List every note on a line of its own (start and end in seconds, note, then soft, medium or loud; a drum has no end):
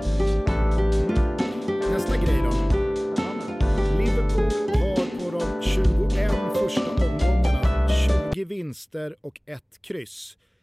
0.00 0.46 A3 medium
0.00 0.47 D4 medium
0.00 0.48 G4 medium
0.00 1.83 C5 medium
0.00 3.63 D5 medium
0.00 open hi-hat medium
0.06 0.39 G#1 medium
0.20 0.46 G4 medium
0.27 closed hi-hat soft
0.46 1.02 A1 loud
0.46 1.07 A3 medium
0.46 1.08 D4 medium
0.46 1.08 G4 medium
0.46 0.77 A4 loud
0.46 1.09 B4 medium
0.46 kick loud
0.46 closed hi-hat medium
0.71 closed hi-hat soft
0.78 1.05 G4 medium
0.92 closed hi-hat medium
1.09 1.39 F4 medium
1.15 1.74 A3 medium
1.15 1.75 D4 medium
1.15 1.75 G4 medium
1.15 1.75 B4 medium
1.15 kick medium
1.15 closed hi-hat soft
1.39 1.46 A4 loud
1.39 snare loud
1.39 closed hi-hat medium
1.62 closed hi-hat soft
1.68 1.98 G4 medium
1.80 2.61 A3 medium
1.80 2.62 D4 medium
1.80 2.62 G4 medium
1.80 2.63 C5 medium
1.80 closed hi-hat medium
1.85 1.94 G1 soft
1.99 2.28 F4 medium
2.06 2.77 G1 medium
2.06 snare soft
2.06 closed hi-hat soft
2.26 2.69 E4 medium
2.26 kick medium
2.26 closed hi-hat medium
2.51 snare soft
2.51 closed hi-hat medium
2.70 3.51 A3 medium
2.70 3.51 D4 medium
2.70 3.52 G4 medium
2.70 3.14 G4 medium
2.70 3.52 B4 medium
2.70 kick medium
2.70 closed hi-hat medium
2.96 closed hi-hat medium
3.16 3.45 A4 medium
3.16 snare loud
3.16 closed hi-hat medium
3.41 closed hi-hat soft
3.48 3.75 F4 medium
3.60 4.50 G1 loud
3.60 5.21 A3 medium
3.60 5.21 D4 medium
3.60 5.22 G4 medium
3.60 5.22 B4 medium
3.60 kick loud
3.60 open hi-hat medium
3.78 4.07 G4 medium
3.86 closed hi-hat soft
4.06 4.37 A4 loud
4.06 closed hi-hat medium
4.29 closed hi-hat soft
4.38 4.67 G#4 medium
4.50 closed hi-hat medium
4.68 5.52 A4 medium
4.74 kick medium
4.74 closed hi-hat soft
4.96 snare loud
4.96 closed hi-hat medium
5.19 closed hi-hat soft
5.39 5.51 G1 soft
5.39 6.20 A3 medium
5.39 6.20 D4 medium
5.39 6.21 G4 medium
5.39 6.21 B4 medium
5.39 closed hi-hat medium
5.64 6.35 G1 medium
5.64 snare soft
5.64 closed hi-hat medium
5.84 kick medium
5.84 closed hi-hat medium
6.10 snare soft
6.10 closed hi-hat medium
6.28 7.49 A3 medium
6.28 7.50 D4 medium
6.28 7.50 G4 medium
6.28 6.54 B4 medium
6.28 7.51 D5 medium
6.28 closed hi-hat medium
6.55 6.75 C5 medium
6.55 closed hi-hat medium
6.75 6.97 D5 medium
6.75 snare loud
6.75 closed hi-hat medium
6.97 7.19 E5 loud
6.97 kick loud
6.97 closed hi-hat medium
7.19 7.55 B1 loud
7.19 7.44 F5 medium
7.19 closed hi-hat medium
7.44 7.65 G5 loud
7.44 closed hi-hat soft
7.62 8.18 C2 loud
7.62 8.24 A3 medium
7.62 8.24 D4 medium
7.62 8.25 G4 medium
7.62 8.25 B4 loud
7.62 7.86 E5 loud
7.62 kick loud
7.62 closed hi-hat medium
7.88 8.08 D#5 medium
7.88 closed hi-hat soft
8.09 8.33 D5 medium
8.09 closed hi-hat medium